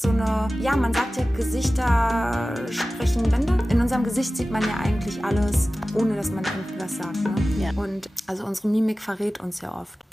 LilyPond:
<<
  \new Staff \with { instrumentName = "Synth keys" } { \time 4/4 \key c \minor \tempo 4 = 131 g8 c'8 ees'8 g'8 g''8 g'8 ees'8 c'8 | f8 bes8 d'8 f'8 f''8 f'8 d'8 bes8 | f8 aes8 c'8 f'8 f''8 f'8 c'8 aes8 | ees8 aes8 c'8 ees'8 ees''8 ees'8 c'8 aes8 |
<ees g c' ees'>8 r2. r8 | }
  \new Staff \with { instrumentName = "808-style bass" } { \clef bass \time 4/4 \key c \minor c,4 bes,,8 c,8 r8 c,4 c,8 | bes,,4 bes,8 r4 bes,,8 bes,,8 bes,,8 | f,,8 ees,,8 r8 f,,8. aes,,16 f,,8 r8 c,8 | aes,,4. aes,8 r2 |
c,4 r2. | }
  \new DrumStaff \with { instrumentName = "Drums" } \drummode { \time 4/4 <hh bd>8 hh8 hh8 hh8 <hc hh>8 <hh bd>8 hh8 <hh bd>32 hh32 hh32 hh32 | <hh bd>8 <hh ss>8 hh8 hh16 hh16 <hc hh>16 hh16 <hh bd>32 hh32 hh32 hh32 <hh bd>32 hh32 hh32 hh32 <hh bd>16 ss16 | <hh bd>8 hh8 hh8 hh8 <hc hh>8 <hh bd>8 hh8 <hh bd>32 hh32 hh32 hh32 | <hh bd>8 hh16 hh16 hh8 hh8 <hc hh>8 hh16 hh16 hh16 hh16 hho16 ss16 |
<cymc bd>4 r4 r4 r4 | }
>>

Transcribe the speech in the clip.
so eine, ja, man sagt ja, Gesichter sprechen Bänder. In unserem Gesicht sieht man ja eigentlich alles, ohne dass man irgendwie was sagt, ne? Ja. Und also unsere Mimik verrät uns ja oft.